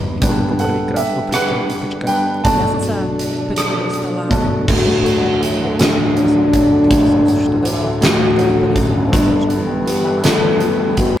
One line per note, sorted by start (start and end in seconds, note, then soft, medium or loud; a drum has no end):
0.00 0.20 E2 medium
0.00 0.20 E3 soft
0.00 0.20 E3 medium
0.00 0.20 G3 soft
0.00 2.41 G3 medium
0.00 0.20 B3 soft
0.00 2.41 B3 soft
0.00 0.25 E4 soft
0.00 0.25 B4 medium
0.21 2.43 G2 medium
0.21 2.43 D3 medium
0.21 0.72 G3 soft
0.21 0.72 B3 soft
0.21 0.72 D4 medium
0.21 kick medium
0.21 closed hi-hat medium
0.59 0.95 A4 medium
0.59 0.98 F#5 medium
0.59 closed hi-hat soft
0.96 1.32 G4 medium
0.96 1.35 E5 medium
0.96 closed hi-hat medium
1.32 2.05 B4 medium
1.32 2.10 F#5 medium
1.32 cross-stick loud
1.32 closed hi-hat medium
1.70 closed hi-hat soft
2.07 2.42 G3 soft
2.07 2.42 B3 soft
2.07 2.42 D4 soft
2.07 2.17 B4 medium
2.07 2.16 G5 medium
2.07 closed hi-hat medium
2.44 3.52 B2 soft
2.44 4.66 B2 medium
2.44 4.65 F#3 medium
2.44 3.53 A3 soft
2.44 4.66 D4 medium
2.44 3.53 D4 medium
2.44 4.65 A4 medium
2.44 4.27 D5 medium
2.44 4.26 A5 medium
2.44 kick loud
2.44 closed hi-hat medium
2.83 closed hi-hat soft
3.19 closed hi-hat medium
3.56 cross-stick loud
3.56 closed hi-hat medium
3.93 closed hi-hat soft
4.29 4.64 B2 soft
4.29 4.64 A3 soft
4.29 4.64 D4 soft
4.29 kick medium
4.29 closed hi-hat medium
4.67 6.87 D1 medium
4.67 9.09 D2 medium
4.67 6.87 D2 medium
4.67 9.09 D3 medium
4.67 5.38 F#4 medium
4.67 9.09 F#4 medium
4.67 11.17 A4 medium
4.67 kick medium
4.67 crash medium
4.87 5.78 A2 soft
5.06 5.42 F#3 medium
5.06 closed hi-hat soft
5.24 5.59 D3 medium
5.41 6.15 F#3 medium
5.41 5.79 E4 medium
5.41 closed hi-hat medium
5.60 6.33 D3 medium
5.79 7.98 A1 medium
5.79 5.96 A2 medium
5.79 7.61 D4 loud
5.79 snare loud
5.79 closed hi-hat medium
5.98 7.07 A2 soft
6.16 6.51 F#3 medium
6.16 closed hi-hat soft
6.34 6.70 D3 medium
6.53 7.25 F#3 medium
6.53 kick medium
6.53 closed hi-hat medium
6.72 7.44 D3 soft
6.90 9.09 D1 medium
6.90 9.09 D2 medium
6.90 kick loud
6.90 closed hi-hat medium
7.09 8.00 A2 soft
7.26 7.62 F#3 medium
7.26 closed hi-hat soft
7.45 7.80 D3 soft
7.64 8.36 F#3 medium
7.64 8.00 E4 medium
7.64 closed hi-hat medium
7.82 8.55 D3 medium
8.01 9.09 A1 medium
8.01 8.18 A2 medium
8.01 8.72 F#4 loud
8.01 snare loud
8.01 closed hi-hat medium
8.19 9.10 A2 medium
8.38 8.73 F#3 medium
8.38 closed hi-hat soft
8.57 8.92 D3 medium
8.75 9.11 F#3 medium
8.75 9.13 C#4 medium
8.75 kick medium
8.75 closed hi-hat medium
8.94 9.12 D3 soft
9.12 11.17 G1 medium
9.12 11.17 G2 medium
9.12 11.17 G3 medium
9.12 11.17 B3 medium
9.12 9.57 D4 loud
9.12 kick loud
9.12 closed hi-hat medium
9.30 10.22 D3 soft
9.48 9.85 B3 medium
9.48 closed hi-hat soft
9.67 10.03 G3 medium
9.86 10.59 B3 medium
9.86 10.22 G4 medium
9.86 closed hi-hat medium
10.05 10.78 G3 medium
10.23 11.17 D2 medium
10.23 10.40 D3 medium
10.23 10.94 A4 loud
10.23 snare loud
10.23 closed hi-hat medium
10.42 11.17 D3 medium
10.60 10.96 B3 medium
10.60 closed hi-hat soft
10.80 11.15 G3 soft
10.97 11.17 B3 medium
10.97 11.17 F#4 medium
10.97 kick medium
10.97 closed hi-hat medium